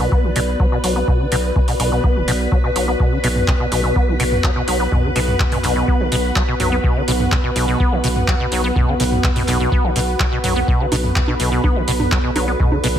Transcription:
Already playing: B3 F#4 B4 D5
0.12 B3, kick
0.24 B1 D3
0.36 B1 B2, open hi-hat
0.60 F#3, kick
0.72 B2
0.84 B1 F#3, open hi-hat
0.96 B3
1.08 B2, kick
1.20 D3
1.32 B1 B2, open hi-hat
1.56 B2, kick
1.68 B2, open hi-hat
1.80 B1 B2, open hi-hat
1.92 B2
2.04 B3, kick
2.16 F#1 D3
2.28 B1 B2, open hi-hat
2.52 F#3, kick
2.64 B2
2.76 B1 F#3, open hi-hat
2.88 B3
3.00 B2, kick
3.12 D3
3.24 B1 B2, open hi-hat
3.36 mid tom
3.48 B2, kick, clap
3.60 B2
3.72 B1 B2, open hi-hat
3.84 B2 F#5
3.96 B3, kick
4.08 B1 D3
4.20 B1 B2, open hi-hat
4.32 mid tom
4.44 F#3, kick, clap
4.56 B2
4.68 B1 F#3, open hi-hat
4.80 B3
4.92 B2, kick, mid tom
5.04 D3
5.16 B1 B2, open hi-hat
5.28 mid tom
5.40 B2, kick, clap
5.52 B2, mid tom, open hi-hat
5.64 B1 B2, clap, open hi-hat
5.76 B2
5.88 B3, kick
6.00 B1 D3
6.12 B1 B2, open hi-hat
6.36 F#3, kick, clap
6.48 B2
6.60 B1 F#3, mid tom, open hi-hat
6.72 B3
6.84 B2, kick
6.96 D3
7.08 B1 B2, open hi-hat
7.20 mid tom
7.32 B2, kick, clap
7.44 B2
7.56 B1 B2, open hi-hat
7.68 B2
7.80 B3, kick
7.92 B1 D3
8.04 B1 B2, open hi-hat
8.16 mid tom
8.28 F#3, kick, clap
8.40 B2
8.52 B1 F#3, open hi-hat
8.64 B3
8.76 B2, kick, mid tom
8.88 D3
9.00 B1 B2, open hi-hat
9.12 mid tom
9.24 B2, kick, clap
9.36 B2, mid tom, open hi-hat
9.48 B1 B2, clap, open hi-hat
9.60 B2
9.72 B3 A4, kick
9.84 B1 D3
9.96 B1 B2, open hi-hat
10.20 F#3, kick, clap
10.32 B2
10.44 B1 F#3, mid tom, open hi-hat
10.56 B3
10.68 B2 B4, kick
10.80 D3
10.92 B1 B2, open hi-hat, high conga
11.04 mid tom
11.16 B2, kick, clap
11.28 B2, high conga
11.40 B1 B2, open hi-hat
11.52 B2 D5
11.64 B3, kick, high conga
11.76 B1 D3
11.88 B1 B2, open hi-hat
12.00 mid tom, high conga
12.12 F#3, kick, clap
12.24 B2
12.36 B1 F#3, open hi-hat, high conga
12.48 B3
12.60 B2, kick, mid tom
12.72 D3, high conga
12.84 B1 B2, open hi-hat
12.96 mid tom

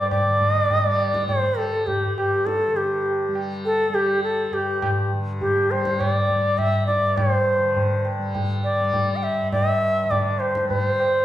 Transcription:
Already playing: G2 D3 G3
0.11 D5, tabla na, tabla ge
0.22 D3
0.41 tabla ge
0.70 tabla tin, tabla ge
0.84 G3
1.00 tabla na
1.14 tabla ke
1.28 C5, tabla tin, tabla ge
1.46 G3
1.58 A4, tabla na
1.87 G4, tabla tin, tabla ge
2.05 G2
2.17 G4, tabla na
2.46 A4, tabla te
2.67 D3
2.76 G4, tabla te
3.06 tabla tin
3.28 G3
3.35 tabla na
3.65 A4, tabla tin
3.89 G3
3.94 G4, tabla na
4.23 A4, tabla tin
4.51 G2 G4, tabla na
4.82 tabla na, tabla ge
5.13 D3
5.41 G4, tabla tin, tabla ge
5.71 G3 C5, tabla na
5.85 tabla ke
6.00 D5, tabla na, tabla ge
6.29 tabla ge
6.35 G3
6.58 E5, tabla na, tabla ge
6.87 D5, tabla te
6.97 G2
7.17 C5, tabla na, tabla ge
7.58 D3
7.76 tabla tin, tabla ge
8.05 tabla na
8.19 G3
8.35 tabla tin, tabla ge
8.64 D5, tabla na
8.80 G3
8.93 tabla tin, tabla ge
9.16 G5
9.23 E5, tabla na
9.42 G2
9.52 E5, tabla na, tabla ge
10.04 D3
10.11 D5, tabla tin, tabla ge
10.39 C5, tabla na
10.55 tabla ke
10.65 G3
10.69 C5, tabla tin, tabla ge
11.00 tabla na

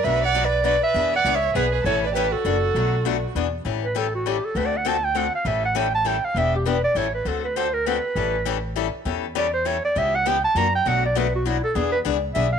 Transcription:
0.03 B1 B2 F#3 A3 D4 F#4 B4 E5
0.24 D5 F#5
0.35 B2 F#3 A3 D4 F#4
0.44 B4 D5
0.64 B2 F#3 A3 D4 F#4 B4 D5
0.82 B4 E5
0.94 E2 E3 B3 D4 G#4
1.14 D5 F#5
1.25 C#2 E3 B3 D4 G#4
1.35 C#5 E5
1.55 B1 E3 B3 D4 G#4 B4
1.72 G#4 B4
1.84 A1 E3 G3 C#4 E4 A4 C#5
2.04 B4 D5
2.14 E3 G3 C#4 E4 G4 A4 B4
2.32 F#4 A4
2.45 F#1 E3 A#3 D4 F#4
2.75 B1 B2 F#3 A3 D4 F#4
3.05 B2 F#3 A3 D4 F#4
3.35 E2 E3 B3 D4 G#4
3.65 A1 E3 G3 C#4 E4 A4
3.84 B4
3.95 E3 G3 C#4 E4 A4
4.15 F#4
4.26 E3 G3 C#4 E4 G4 A4
4.45 A4
4.55 D2 D3 A3 C4 F#4 A4 B4
4.66 D5
4.77 F#5
4.85 D3 A3 C4 F#4 A4 A5
5.04 G5
5.15 D3 A3 C4 F#4 A4 F#5
5.35 F5
5.45 A1 E3 G3 C#4 E4 A4 E5
5.65 F#5
5.75 E3 G3 C#4 E4 A4 G5
5.94 A5
6.05 E3 G3 C#4 E4 A4 G5
6.25 F5
6.34 E1 E3 B3 D4 G4 E5
6.56 G4
6.66 E3 B3 D4 G4 B4
6.84 D5
6.95 A1 E3 G3 C#4 E4 A4 C#5
7.14 B4
7.25 D2 D3 A3 C4 F#4 A4
7.44 B4
7.56 D3 A3 C4 F#4 A4 C5
7.73 A#4
7.86 D3 A3 C4 F#4 A4 B4
8.15 A1 E3 G3 C#4 E4 A4
8.45 E3 G3 C#4 E4 A4
8.76 E3 G3 C#4 E4 A4
9.05 E2 E3 G3 C#4 E4 A4
9.35 E3 G3 C#4 E4 A4 D5
9.54 C5
9.65 E3 G3 C#4 E4 A4 C#5
9.85 D5
9.95 C#2 C#3 E3 B3 C#4 G4 E5
10.15 F#5
10.25 C#3 E3 B3 C#4 G4 G5
10.44 A5
10.55 F#2 E3 A#3 D4 F#4 A#5
10.75 G5
10.85 B1 B2 F#3 A3 D4 F#4 F#5
11.05 D5
11.15 B2 F#3 A3 D4 F#4 B4
11.35 F#4
11.45 B2 F#3 A3 D4 E4 F#4
11.64 A4
11.75 E2 E3 B3 D4 G#4
11.92 B4
12.05 C#2 E3 B3 D4 G#4
12.34 B1 E3 B3 D4 G#4 E5
12.52 F5

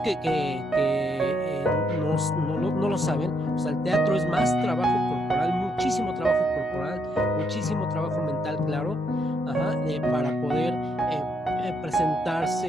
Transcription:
Already playing: B2 F#3 D#4 F#4 D#5 F#5 G#5
0.27 F#3 F#5
0.72 D#4 D#5
1.20 F#3 C#5
1.66 G#2 D#4 B4
2.12 D#3
2.57 B3
3.02 D#3
3.47 B3
3.93 D#3 D#5
4.37 B2 D#5 F#5
4.84 F#3 G#5
5.30 F#4 F#5
5.78 F#3 F#5
6.25 D#4 D#5
6.72 F#3
7.16 G#2 B4 D#5
7.64 D#3
8.11 D#4
8.59 D#3
9.08 B3
9.55 D#3 C#5
10.03 B2 F#4 D#5
10.50 F#3 F#5
10.99 D#4 G#5
11.46 F#3 F#5
11.93 D#4 G#5
12.42 F#3 F#5

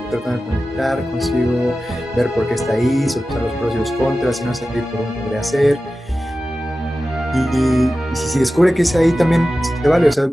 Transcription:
Already playing: C5 D#5 G#5
0.04 G#1 G#2 D#4 G#4
0.27 G#1 G#2 D#4
0.50 E1 E2 E4 G#4 B4 E5 G#5, taiko
0.72 E1 E2 G#4
0.96 E1 E2 E4
1.20 E1 E2 G#4, taiko
1.43 E1 E2 G#4 B4
1.66 E1 E2 E4
1.89 E1 E2 G#4
2.12 E1 E2 G#4
2.36 E1 E2 E4
2.59 E1 E2 G#4
2.82 E1 E2 E4 G#4
3.05 E1 E2 E4
3.29 C#2 C#3 C#4 G#4 C#5 F5 G#5, taiko
3.52 C#2 C#3 G#4
3.75 C#2 C#3 F4
3.99 C#2 C#3 G#4
4.21 C#2 C#3 A#3 G#4
4.45 C#2 C#3 F4
4.59 B3
4.68 A#1 A#2 A#3 A#4 D5
4.92 A#1 A#2 A#4
5.15 A#1 A#2 G#4
5.38 A#1 A#2 A#4
5.61 A#1 A#2 A#4
5.84 A#1 A#2 G#4
6.07 D#2 A#3 D#4 G4 G5, taiko
7.00 F5
7.47 A#3 D#4 D#5
7.94 A#4
8.86 B1 B2 B3 D#4 F#4 B4, taiko
9.57 taiko
9.79 F#5
9.95 F5

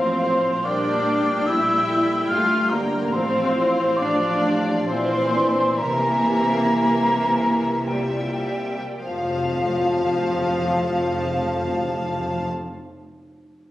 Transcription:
Already playing: A1 A2 F3 C4 A4 C5 F5 C6
0.24 C5
0.64 A#1 A#2 G3 D4 A#4 D5 G5 D6
1.46 G3 E4 G4 E5 E6
1.89 A4
2.27 G1 G2 A3 F4 G4 F5 F6
2.70 D3 A#3 A#4 A#5
3.13 A1 A2 F3 C4 F4 C5 F5 C6
3.57 E4
3.97 F3 D4 F4 D5 D6
4.44 G4
4.86 A#1 A#2 E3 C4 F4 C5 D5 C6
5.34 D4
5.79 C2 C3 E3 A#3 G4 A#4 E5 A#5
7.87 A#2 G3 E4 G4 E5 G5
9.05 F1 F2 F3 C4 F4 F5 A5
9.13 F2
9.19 F2
9.26 F2
9.33 F2
9.41 F2
9.49 F2
9.56 F2
9.63 F2
9.70 F2
9.77 F2
9.83 F2
9.90 F2
9.97 F2
10.03 F2
10.10 F2
10.17 F2
10.23 F2
10.30 F2
10.37 F2
10.45 F2
10.52 F2
10.58 F2
10.65 F2
10.73 F2
10.79 F2
10.86 F2
10.93 F2
11.00 F2
11.06 F2
11.13 F2
11.20 F2
11.27 F2
11.33 F2
11.40 F2
11.47 F2
11.54 F2
11.61 F2
11.69 F2
11.76 F2
11.83 F2
11.90 F2
11.97 F2
12.05 F2
12.12 F2
12.20 F2
12.27 F2
12.34 F2

